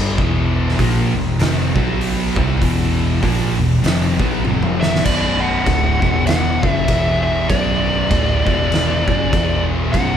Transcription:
0.00 0.17 G1 loud
0.00 0.17 G2 medium
0.00 0.18 D3 medium
0.00 0.18 G3 loud
0.18 0.75 E1 medium
0.18 0.78 E2 loud
0.18 0.78 B2 loud
0.18 0.78 E3 loud
0.18 kick loud
0.69 snare soft
0.78 1.12 A#1 loud
0.78 1.13 A#2 medium
0.78 1.14 F3 loud
0.78 1.14 A#3 loud
0.78 kick loud
0.78 open hi-hat medium
1.14 1.38 E1 medium
1.14 1.35 E2 medium
1.14 1.35 B2 medium
1.39 1.73 F1 loud
1.39 1.74 F2 loud
1.39 1.74 C3 loud
1.39 1.75 F3 loud
1.39 snare loud
1.39 open hi-hat medium
1.75 2.33 B1 medium
1.75 2.35 B2 medium
1.75 2.36 F#3 medium
1.75 2.36 B3 medium
1.75 kick loud
2.01 open hi-hat medium
2.35 2.60 C2 loud
2.35 2.61 C3 medium
2.35 2.61 G3 loud
2.35 2.61 C4 loud
2.35 kick loud
2.61 3.19 E1 medium
2.61 3.21 E2 loud
2.61 3.22 B2 loud
2.61 3.22 E3 loud
2.61 kick medium
2.61 open hi-hat medium
3.22 3.56 A#1 loud
3.22 3.57 A#2 medium
3.22 3.57 F3 loud
3.22 3.58 A#3 medium
3.22 kick loud
3.22 open hi-hat medium
3.57 3.81 E1 medium
3.57 3.78 E2 medium
3.57 3.79 B2 medium
3.82 4.17 F1 loud
3.82 4.18 F2 medium
3.82 4.18 C3 medium
3.82 4.18 F3 loud
3.82 snare loud
3.82 open hi-hat medium
4.18 4.43 B1 loud
4.18 4.43 B2 medium
4.18 4.44 F#3 medium
4.18 4.44 B3 loud
4.18 kick loud
4.44 5.01 F1 medium
4.44 5.05 F2 loud
4.44 5.05 C3 loud
4.44 5.05 F3 loud
4.44 high tom medium
4.63 mid tom medium
4.81 5.05 E5 medium
4.81 snare loud
4.96 snare loud
5.05 5.63 B0 loud
5.05 5.66 B1 medium
5.05 5.66 F#2 loud
5.05 5.66 B2 loud
5.05 5.42 D5 loud
5.05 kick loud
5.05 crash loud
5.05 crash medium
5.40 6.23 F#5 loud
5.66 6.00 D1 loud
5.66 6.01 D2 loud
5.66 6.02 A2 loud
5.66 6.02 D3 loud
5.66 kick loud
5.66 crash medium
6.02 6.59 E1 loud
6.02 6.62 E2 medium
6.02 6.63 B2 loud
6.02 6.63 E3 loud
6.02 kick loud
6.27 6.77 F#5 loud
6.27 snare loud
6.27 crash medium
6.63 6.87 F#1 medium
6.63 6.88 F#2 medium
6.63 6.89 C#3 medium
6.63 6.90 F#3 medium
6.63 kick loud
6.75 7.22 E5 medium
6.88 7.45 E1 medium
6.88 7.49 E2 loud
6.88 7.49 B2 loud
6.88 7.49 E3 loud
6.88 kick loud
6.88 crash medium
7.23 7.49 E5 medium
7.49 8.07 B0 loud
7.49 8.10 B1 loud
7.49 8.10 F#2 loud
7.49 8.10 B2 loud
7.49 9.65 D5 loud
7.49 kick loud
7.49 crash medium
8.11 8.44 D1 loud
8.11 8.45 D2 loud
8.11 8.46 A2 loud
8.11 8.46 D3 loud
8.11 kick loud
8.11 crash medium
8.46 9.04 E1 loud
8.46 9.06 E2 medium
8.46 9.06 B2 loud
8.46 9.07 E3 loud
8.46 kick loud
8.72 snare medium
8.72 crash medium
9.07 9.31 F#1 loud
9.07 9.32 F#2 medium
9.07 9.32 C#3 loud
9.07 9.32 F#3 loud
9.07 kick loud
9.32 9.90 E1 loud
9.32 9.93 E2 loud
9.32 9.93 B2 loud
9.32 9.93 E3 loud
9.32 kick loud
9.32 crash medium
9.92 10.16 B0 medium
9.92 10.16 B1 loud
9.92 10.16 F#2 loud
9.92 10.16 B2 loud
9.92 10.16 F#5 loud
9.92 kick loud
9.92 crash medium

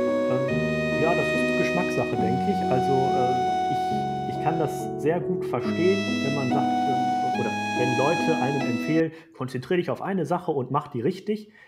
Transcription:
0.00 2.20 G#2 medium
0.00 1.34 B3 soft
0.00 0.06 D#4 soft
0.00 0.07 F#4 soft
0.00 0.49 C#5 medium
0.06 0.44 D#4 soft
0.06 0.45 F#4 soft
0.48 0.90 D#2 soft
0.48 2.17 D#5 medium
0.92 1.30 D#4 soft
0.92 1.30 F#4 soft
1.34 1.72 B3 soft
1.34 1.72 D#4 soft
1.34 1.72 F#4 soft
1.76 2.14 D#4 soft
1.76 2.15 F#4 soft
2.18 2.59 F#2 soft
2.18 4.73 F#5 medium
2.61 3.00 E4 soft
2.61 3.00 F#4 soft
3.04 3.43 A3 soft
3.04 3.43 E4 soft
3.04 3.44 F#4 soft
3.47 3.87 E4 soft
3.47 3.87 F#4 soft
3.91 4.33 C#2 soft
4.35 4.74 E4 soft
4.35 4.74 F#4 soft
4.79 5.18 A3 soft
4.79 5.18 E4 soft
4.79 5.18 F#4 soft
5.21 5.61 E4 soft
5.21 5.61 F#4 soft
5.65 6.06 G#2 soft
5.65 6.52 E5 medium
6.07 6.46 B3 soft
6.07 6.46 E4 soft
6.50 6.88 B3 soft
6.50 6.88 D#4 soft
6.50 6.88 E4 soft
6.50 7.36 F#5 medium
6.91 7.30 D#4 soft
6.91 7.30 E4 soft
7.33 7.74 G#2 soft
7.33 8.61 G#5 medium
7.76 8.14 D#4 soft
7.76 8.14 E4 soft
8.18 8.56 B3 soft
8.18 8.56 D#4 soft
8.18 8.56 E4 soft
8.60 8.98 B3 soft
8.60 8.98 E4 soft
8.60 9.00 E5 medium

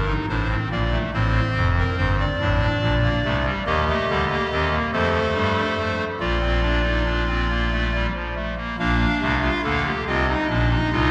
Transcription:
0.00 0.13 G1 medium
0.00 0.13 G2 medium
0.00 0.13 A#4 medium
0.08 0.26 D#4 medium
0.29 0.55 A1 medium
0.29 0.55 A2 medium
0.29 0.48 D4 medium
0.29 0.55 C5 medium
0.50 0.68 C4 medium
0.71 0.97 A#1 medium
0.71 0.97 A#2 medium
0.71 0.90 A#3 medium
0.71 0.98 D5 medium
0.93 1.11 A3 medium
1.14 1.40 A1 medium
1.14 1.40 A2 medium
1.14 2.23 C4 medium
1.14 1.68 C5 medium
1.56 1.82 F1 medium
1.56 1.83 F2 medium
1.78 1.96 A#4 medium
1.98 2.24 G1 medium
1.98 2.24 G2 medium
1.98 2.16 C5 medium
2.20 3.46 D5 medium
2.40 2.66 A1 medium
2.40 2.66 A2 medium
2.40 2.95 D4 medium
2.83 3.09 A#1 medium
2.83 3.08 A#2 medium
3.04 3.22 A#3 medium
3.25 3.51 C2 medium
3.25 3.51 C3 medium
3.25 3.43 A3 medium
3.45 3.63 G3 medium
3.66 3.92 D#2 loud
3.66 3.92 D#3 loud
3.66 3.84 A#3 medium
3.66 4.75 G4 medium
3.66 4.75 D#5 medium
3.89 4.06 A3 medium
4.09 4.35 D2 medium
4.09 4.35 D3 medium
4.09 4.27 G3 medium
4.31 4.48 A#3 medium
4.52 4.78 D#2 medium
4.52 4.78 D#3 medium
4.52 4.70 C4 medium
4.73 4.91 A#3 medium
4.93 5.20 F2 medium
4.93 5.19 F3 medium
4.93 5.76 A3 medium
4.93 6.04 A4 medium
4.93 6.04 C5 medium
5.35 5.62 G2 medium
5.35 5.62 G3 medium
5.78 6.05 A3 medium
6.20 8.07 A#1 medium
6.20 8.06 A#2 medium
6.20 6.39 A#3 medium
6.20 8.06 F4 medium
6.20 8.06 D5 medium
6.42 6.61 C4 medium
6.63 6.82 D4 medium
6.84 7.03 D#4 medium
7.05 7.25 D4 medium
7.28 7.47 C4 medium
7.51 7.69 A#3 medium
7.73 7.91 A3 medium
7.95 8.13 G3 medium
8.16 8.34 F3 medium
8.36 8.55 A3 medium
8.57 8.76 A#3 medium
8.79 9.06 A#1 medium
8.79 9.06 A#2 medium
8.79 9.06 A#3 loud
8.79 9.35 D4 medium
8.79 9.90 F5 medium
9.22 9.49 C2 medium
9.22 9.49 C3 medium
9.22 9.49 A3 loud
9.42 9.61 F4 medium
9.64 9.91 D2 medium
9.64 9.91 D3 medium
9.64 9.91 A#3 medium
9.64 9.83 A4 medium
9.85 10.04 G4 medium
10.07 10.34 C2 medium
10.07 10.34 C3 medium
10.07 10.34 C4 medium
10.07 10.26 F4 medium
10.07 11.11 D#5 medium
10.29 10.47 D#4 medium
10.50 10.76 A#1 medium
10.50 10.76 A#2 medium
10.50 10.76 D4 medium
10.71 10.90 D#4 medium
10.92 11.11 C2 medium
10.92 11.11 C3 medium
10.92 11.11 D#4 loud
10.92 11.11 F4 medium

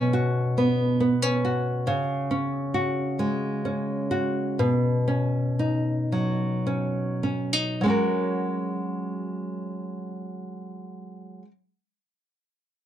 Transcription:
0.00 1.87 B2 medium
0.00 0.14 F#3 medium
0.00 1.00 C#4 soft
0.00 0.13 F#4 soft
0.13 1.44 F#4 medium
0.58 0.99 B3 medium
1.00 1.22 B3 soft
1.22 1.96 C#4 soft
1.45 2.74 F#4 medium
1.87 4.59 C#3 medium
2.31 3.65 C#4 soft
2.74 4.10 F#4 soft
3.19 4.69 G#3 soft
3.65 5.07 C#4 soft
4.11 5.59 F#4 soft
4.59 7.84 B2 medium
5.08 6.66 C#4 soft
5.59 7.23 D#4 soft
6.12 7.81 F#3 soft
6.67 7.23 C#4 soft
7.23 7.53 C#4 soft
7.53 7.87 D#4 soft
7.81 11.42 F#3 soft
7.81 11.45 G#3 medium
7.86 11.47 C#4 medium
7.86 11.49 F#4 medium
7.86 11.51 A#4 medium

